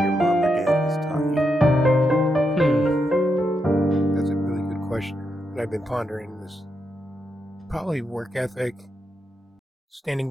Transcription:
0.00 0.11 G3 medium
0.00 0.63 D4 soft
0.00 0.18 G5 medium
0.20 0.58 F3 soft
0.20 0.43 F5 medium
0.43 0.57 D#5 medium
0.67 1.05 D#3 soft
0.67 1.58 D#4 soft
0.67 1.09 D5 medium
1.14 1.52 D3 soft
1.37 1.61 D#5 medium
1.61 2.01 C3 medium
1.61 2.57 D#4 soft
1.61 1.83 D5 medium
1.85 2.09 C5 medium
2.10 2.51 D#3 soft
2.10 2.25 C5 medium
2.35 2.61 D5 medium
2.60 3.02 D3 soft
2.60 3.62 D4 soft
2.60 2.86 C5 medium
2.85 3.09 A#4 medium
3.11 3.55 F#3 soft
3.11 3.36 C5 medium
3.38 3.54 A4 soft
3.64 7.55 G2 soft
3.64 7.55 D3 soft
3.64 7.56 A#3 soft
3.64 7.56 D4 soft
3.64 7.56 G4 soft
3.64 7.56 A#4 soft

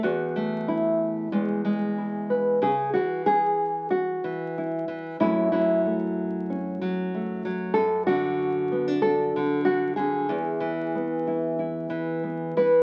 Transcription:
0.03 1.31 E2 medium
0.03 1.33 F#4 medium
0.36 1.29 A3 medium
0.68 1.97 E4 medium
1.32 2.62 E2 medium
1.32 1.63 G#3 soft
1.65 2.59 G#3 medium
1.98 2.59 E4 soft
2.30 2.59 B4 soft
2.62 2.95 C#3 medium
2.62 2.93 G#4 medium
2.94 4.23 E3 medium
2.94 3.26 F#4 medium
3.26 3.90 G#4 loud
3.90 5.20 F#4 medium
4.24 4.87 E3 medium
4.58 5.17 E4 soft
4.88 5.16 E3 medium
5.20 7.72 F#2 medium
5.20 5.52 F#3 medium
5.20 5.85 A3 medium
5.20 6.49 C#4 soft
5.20 5.51 E4 medium
5.52 6.80 F#3 medium
5.52 7.44 E4 medium
5.85 7.13 A3 soft
6.50 7.73 C#4 soft
6.82 7.44 F#3 medium
7.15 7.73 A3 medium
7.45 7.73 F#3 medium
7.74 10.26 F#2 medium
7.74 8.06 A4 loud
8.07 9.35 D3 medium
8.07 9.02 F#4 loud
8.72 8.88 B3 soft
8.88 10.29 D4 soft
9.02 9.65 A4 medium
9.36 9.96 D3 medium
9.65 9.96 F#4 loud
9.96 10.30 D3 medium
9.96 12.55 G#4 medium
10.29 12.82 E2 medium
10.29 11.26 E4 medium
10.60 11.89 E3 medium
10.95 12.22 B3 soft
11.27 11.58 E4 soft
11.59 12.82 E4 soft
11.90 12.56 E3 medium
12.23 12.82 B3 soft
12.57 12.82 E3 medium
12.57 12.82 B4 loud

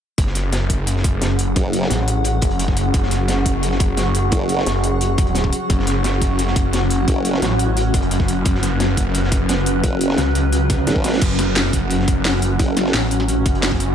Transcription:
0.18 1.55 F#1 medium
0.18 13.94 F#3 medium
0.18 13.94 C#4 medium
0.18 2.94 G#4 medium
0.18 2.93 F#5 medium
0.18 kick loud
0.18 closed hi-hat medium
0.27 snare soft
0.35 snare soft
0.35 closed hi-hat medium
0.52 13.94 F#4 medium
0.52 snare loud
0.52 closed hi-hat medium
0.59 11.51 F#5 medium
0.70 kick medium
0.70 closed hi-hat medium
0.87 closed hi-hat medium
0.96 snare soft
1.04 kick loud
1.04 closed hi-hat medium
1.22 snare loud
1.22 closed hi-hat medium
1.30 6.83 C#6 medium
1.39 closed hi-hat loud
1.39 closed hi-hat medium
1.56 1.89 F#1 medium
1.56 kick loud
1.56 closed hi-hat medium
1.73 closed hi-hat medium
1.82 snare medium
1.90 2.41 A1 medium
1.90 snare loud
1.90 closed hi-hat medium
2.08 closed hi-hat medium
2.24 closed hi-hat medium
2.42 2.93 F#1 medium
2.42 kick loud
2.42 closed hi-hat medium
2.51 closed hi-hat soft
2.59 closed hi-hat medium
2.68 kick medium
2.68 snare soft
2.77 closed hi-hat medium
2.94 4.31 F#1 medium
2.94 5.69 G#4 medium
2.94 kick loud
2.94 closed hi-hat medium
3.03 snare soft
3.11 snare soft
3.11 closed hi-hat medium
3.28 snare loud
3.28 closed hi-hat medium
3.46 kick medium
3.46 closed hi-hat medium
3.63 closed hi-hat medium
3.71 snare soft
3.80 kick loud
3.80 closed hi-hat medium
3.97 snare loud
3.97 closed hi-hat medium
4.15 closed hi-hat medium
4.32 4.65 F#1 medium
4.32 kick loud
4.32 closed hi-hat medium
4.49 closed hi-hat medium
4.58 snare medium
4.66 5.51 F#1 medium
4.66 snare loud
4.66 closed hi-hat medium
4.84 closed hi-hat medium
5.01 closed hi-hat medium
5.18 kick loud
5.18 closed hi-hat medium
5.27 closed hi-hat soft
5.35 snare loud
5.35 closed hi-hat medium
5.44 kick medium
5.52 closed hi-hat medium
5.70 7.06 F#1 medium
5.70 8.45 F#5 medium
5.70 kick loud
5.70 closed hi-hat medium
5.79 snare soft
5.87 snare soft
5.87 closed hi-hat medium
6.04 snare loud
6.04 closed hi-hat medium
6.22 kick medium
6.22 closed hi-hat medium
6.39 closed hi-hat medium
6.47 snare soft
6.56 kick loud
6.56 closed hi-hat medium
6.73 snare loud
6.73 closed hi-hat medium
6.81 12.35 F#6 medium
6.91 closed hi-hat medium
7.08 7.41 F#1 medium
7.08 kick loud
7.08 closed hi-hat medium
7.25 closed hi-hat medium
7.34 snare medium
7.42 7.93 A1 medium
7.42 snare loud
7.42 closed hi-hat medium
7.59 closed hi-hat medium
7.77 closed hi-hat medium
7.94 8.44 F#1 loud
7.94 kick loud
7.94 closed hi-hat medium
8.02 closed hi-hat soft
8.11 closed hi-hat medium
8.20 kick medium
8.20 snare soft
8.28 closed hi-hat medium
8.45 9.82 F#1 loud
8.45 11.21 B4 medium
8.45 kick loud
8.45 closed hi-hat medium
8.55 snare soft
8.63 snare soft
8.63 closed hi-hat medium
8.63 closed hi-hat loud
8.80 snare loud
8.80 closed hi-hat medium
8.97 kick medium
8.97 closed hi-hat medium
9.15 closed hi-hat medium
9.24 snare soft
9.32 kick loud
9.32 closed hi-hat medium
9.49 snare loud
9.49 closed hi-hat medium
9.66 closed hi-hat medium
9.66 closed hi-hat loud
9.84 10.17 F#1 medium
9.84 kick loud
9.84 closed hi-hat medium
10.01 closed hi-hat loud
10.01 closed hi-hat medium
10.10 snare medium
10.17 10.34 C#2 loud
10.17 snare loud
10.17 closed hi-hat medium
10.35 10.86 C#2 loud
10.35 closed hi-hat medium
10.52 closed hi-hat medium
10.70 kick loud
10.70 snare soft
10.70 closed hi-hat medium
10.87 11.20 G#1 medium
10.87 snare loud
10.87 closed hi-hat medium
10.96 kick medium
11.04 snare medium
11.04 closed hi-hat medium
11.04 closed hi-hat loud
11.08 snare medium
11.08 closed hi-hat medium
11.13 snare medium
11.13 closed hi-hat medium
11.17 snare medium
11.17 closed hi-hat medium
11.21 12.58 F#1 loud
11.21 13.94 F#5 medium
11.21 kick loud
11.21 closed hi-hat medium
11.21 crash medium
11.31 snare soft
11.39 13.94 G#5 medium
11.39 snare soft
11.39 snare medium
11.39 closed hi-hat loud
11.39 closed hi-hat medium
11.56 snare loud
11.56 closed hi-hat medium
11.73 kick medium
11.73 closed hi-hat medium
11.91 closed hi-hat medium
12.00 snare soft
12.08 kick loud
12.08 closed hi-hat medium
12.25 snare loud
12.25 closed hi-hat medium
12.33 13.94 C#6 medium
12.42 closed hi-hat loud
12.42 closed hi-hat medium
12.59 12.93 F#1 loud
12.59 kick loud
12.59 closed hi-hat medium
12.77 snare medium
12.77 closed hi-hat medium
12.85 snare medium
12.94 13.44 A1 medium
12.94 snare loud
12.94 closed hi-hat medium
13.11 closed hi-hat medium
13.20 snare soft
13.28 closed hi-hat medium
13.46 13.94 F#1 loud
13.46 kick loud
13.46 closed hi-hat medium
13.55 closed hi-hat soft
13.63 snare loud
13.63 closed hi-hat medium
13.72 kick medium
13.72 snare soft
13.80 closed hi-hat medium
13.80 closed hi-hat loud

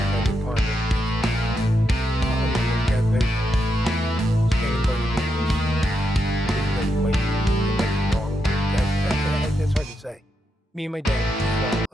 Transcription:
0.00 0.23 G1 medium
0.00 0.23 G2 medium
0.00 0.54 G3 medium
0.00 0.54 D4 medium
0.00 0.54 A4 medium
0.24 0.56 G1 medium
0.24 0.51 G2 medium
0.24 kick medium
0.24 open hi-hat medium
0.57 1.20 A1 medium
0.57 1.22 A2 loud
0.57 5.79 A3 medium
0.57 5.79 B4 medium
0.57 5.79 E5 medium
0.57 kick loud
0.57 crash medium
0.91 kick medium
0.91 open hi-hat medium
1.23 1.54 A#1 medium
1.23 1.55 A#2 loud
1.23 snare loud
1.23 open hi-hat medium
1.56 1.87 A1 medium
1.56 1.83 A2 medium
1.56 open hi-hat medium
1.89 2.51 C2 medium
1.89 2.54 C3 loud
1.89 kick loud
1.89 open hi-hat medium
2.22 kick medium
2.22 open hi-hat medium
2.55 2.86 A#1 medium
2.55 2.87 A#2 medium
2.55 snare loud
2.55 open hi-hat medium
2.88 3.19 A1 medium
2.88 3.14 A2 medium
2.88 kick medium
2.88 open hi-hat medium
3.21 3.82 A1 medium
3.21 3.85 A2 loud
3.21 kick loud
3.21 open hi-hat medium
3.54 kick medium
3.54 open hi-hat medium
3.86 4.17 E2 medium
3.86 4.18 E3 medium
3.86 snare loud
3.86 open hi-hat medium
4.19 4.50 A1 medium
4.19 4.45 A2 medium
4.19 open hi-hat medium
4.52 5.14 A#1 medium
4.52 5.17 A#2 medium
4.52 kick loud
4.52 open hi-hat medium
4.84 kick medium
4.84 open hi-hat medium
5.16 5.79 D#2 loud
5.16 5.82 D#3 medium
5.16 snare loud
5.16 open hi-hat medium
5.50 kick medium
5.50 open hi-hat medium
5.82 6.45 G1 medium
5.82 6.46 G2 loud
5.82 9.72 G3 medium
5.82 9.72 D4 medium
5.82 9.72 A4 medium
5.82 kick loud
5.82 open hi-hat medium
6.16 kick medium
6.16 open hi-hat medium
6.47 6.79 G1 medium
6.47 6.80 G2 loud
6.47 snare loud
6.47 open hi-hat medium
6.80 7.12 G1 medium
6.80 7.08 G2 medium
6.80 open hi-hat medium
7.13 7.76 A1 medium
7.13 7.79 A2 loud
7.13 kick loud
7.13 open hi-hat medium
7.47 kick medium
7.47 open hi-hat medium
7.79 8.11 G1 medium
7.79 8.11 G2 loud
7.79 snare loud
7.79 open hi-hat medium
8.12 8.43 G1 medium
8.12 8.39 G2 medium
8.12 kick medium
8.12 open hi-hat medium
8.45 9.07 G1 medium
8.45 9.10 G2 loud
8.45 kick loud
8.45 open hi-hat medium
8.78 kick medium
8.78 open hi-hat medium
9.11 9.42 D2 medium
9.11 9.43 D3 loud
9.11 snare loud
9.11 open hi-hat medium
9.43 9.75 G1 medium
9.43 9.70 G2 medium
9.43 open hi-hat medium
9.76 kick loud
9.76 crash loud
11.05 11.28 A1 medium
11.05 11.86 A2 medium
11.05 11.86 E3 medium
11.05 11.86 A3 medium
11.05 11.86 E4 medium
11.05 11.86 B4 medium
11.05 kick medium
11.05 crash loud
11.40 11.60 G1 medium
11.40 ride medium
11.72 11.86 A1 medium
11.72 snare loud
11.72 ride medium

